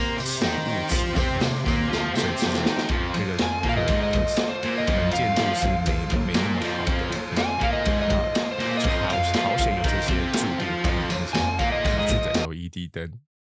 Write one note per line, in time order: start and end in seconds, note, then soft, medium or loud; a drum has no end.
0.00 0.15 A#3 medium
0.00 2.86 C4 medium
0.00 2.86 G4 medium
0.00 0.16 A#4 loud
0.00 2.86 C5 medium
0.16 0.36 C3 medium
0.16 open hi-hat medium
0.20 tambourine medium
0.41 0.89 D#3 medium
0.41 0.90 D#4 loud
0.41 snare loud
0.41 open hi-hat medium
0.41 tambourine medium
0.65 open hi-hat medium
0.90 1.14 F3 medium
0.90 1.15 F4 loud
0.90 kick loud
0.90 open hi-hat medium
1.14 1.38 C3 loud
1.14 1.40 C4 loud
1.14 kick loud
1.14 open hi-hat medium
1.14 tambourine medium
1.40 1.60 C3 medium
1.40 snare loud
1.40 open hi-hat medium
1.40 tambourine medium
1.54 snare soft
1.64 1.88 A#2 medium
1.64 1.89 A#3 loud
1.64 kick loud
1.64 open hi-hat medium
1.64 tambourine medium
1.89 2.13 F3 medium
1.89 2.14 F4 loud
1.89 snare medium
1.93 tambourine medium
2.14 2.63 C3 medium
2.14 2.63 C4 loud
2.14 snare medium
2.14 tambourine medium
2.40 snare medium
2.40 tambourine medium
2.54 snare medium
2.64 2.88 D#3 loud
2.64 2.89 D#4 loud
2.64 snare loud
2.64 tambourine soft
2.78 snare medium
2.88 3.12 F2 medium
2.88 3.13 F3 medium
2.88 kick loud
2.88 ride medium
2.92 6.83 F4 medium
2.92 6.84 A4 medium
2.92 6.84 C5 medium
3.14 muted distorted electric guitar stroke medium
3.14 ride medium
3.38 3.59 F2 medium
3.38 3.65 G#5 loud
3.38 snare loud
3.38 ride medium
3.63 3.87 A#2 loud
3.63 3.88 A#3 medium
3.63 kick medium
3.63 ride medium
3.69 3.77 F5 medium
3.77 4.00 D#5 medium
3.88 4.12 G#2 medium
3.88 4.12 G#3 loud
3.88 kick loud
3.88 ride medium
4.03 4.50 D#5 medium
4.13 kick medium
4.13 ride medium
4.36 snare loud
4.36 ride medium
4.49 4.74 C5 medium
4.63 4.87 A#2 medium
4.63 4.87 A#3 loud
4.63 ride medium
4.78 5.13 D#5 medium
4.87 5.11 F2 medium
4.87 5.12 F3 loud
4.87 kick loud
4.87 ride medium
5.11 5.32 F2 medium
5.11 6.09 F5 loud
5.11 ride medium
5.36 5.61 F3 medium
5.36 5.62 F4 medium
5.36 snare medium
5.36 ride medium
5.61 muted distorted electric guitar stroke medium
5.61 kick medium
5.61 ride medium
5.86 kick loud
5.86 ride medium
6.10 muted distorted electric guitar stroke medium
6.10 kick medium
6.10 ride medium
6.34 6.59 A#2 medium
6.34 6.60 A#3 medium
6.34 snare loud
6.34 ride medium
6.60 6.84 F2 medium
6.60 6.85 F3 medium
6.60 snare soft
6.60 ride medium
6.85 7.10 F2 medium
6.85 7.10 F3 medium
6.85 10.81 F4 medium
6.85 10.80 A4 medium
6.85 10.80 C5 medium
6.85 kick loud
6.85 ride medium
7.11 muted distorted electric guitar stroke medium
7.11 ride medium
7.33 7.54 F2 medium
7.33 ride medium
7.37 7.61 G#5 loud
7.37 snare loud
7.59 7.84 A#2 medium
7.59 7.85 A#3 loud
7.59 7.72 F5 medium
7.59 kick medium
7.59 ride medium
7.73 7.97 D#5 medium
7.85 8.10 G#2 medium
7.85 8.10 G#3 loud
7.85 kick loud
7.85 ride medium
8.02 8.48 D#5 medium
8.10 kick medium
8.10 ride medium
8.35 snare loud
8.35 ride medium
8.52 8.74 C5 medium
8.59 8.83 A#2 medium
8.59 8.84 A#3 loud
8.59 snare soft
8.59 ride medium
8.77 9.11 D#5 medium
8.84 9.10 F2 medium
8.84 9.10 F3 loud
8.84 kick loud
8.84 ride medium
9.10 9.30 F2 medium
9.10 10.08 F5 loud
9.10 ride medium
9.34 9.59 F3 medium
9.34 9.60 F4 loud
9.34 snare medium
9.34 ride medium
9.58 muted distorted electric guitar stroke medium
9.58 kick medium
9.58 ride medium
9.84 10.07 D#3 medium
9.84 10.08 D#4 loud
9.84 kick loud
9.84 ride medium
10.07 10.57 C3 medium
10.07 10.58 C4 loud
10.07 kick medium
10.07 ride medium
10.33 snare loud
10.33 ride medium
10.58 10.83 F3 medium
10.58 10.84 F4 loud
10.58 ride medium
10.84 11.08 F2 medium
10.84 11.09 F3 loud
10.84 12.45 F4 medium
10.84 12.45 A4 medium
10.84 kick loud
10.84 ride medium
10.89 12.45 C5 medium
11.10 muted distorted electric guitar stroke medium
11.10 ride medium
11.10 tambourine medium
11.33 11.54 F2 medium
11.33 11.58 G#5 medium
11.33 snare loud
11.33 ride medium
11.33 tambourine medium
11.59 11.83 A#2 medium
11.59 11.83 A#3 medium
11.59 11.71 F5 medium
11.59 kick medium
11.59 ride medium
11.59 tambourine medium
11.72 11.96 D#5 medium
11.83 12.07 G#2 medium
11.83 12.08 G#3 medium
11.83 kick loud
11.83 ride medium
11.87 tambourine medium
11.99 12.45 D#5 medium
12.09 kick medium
12.09 ride medium
12.34 snare loud
12.34 ride medium
12.34 tambourine medium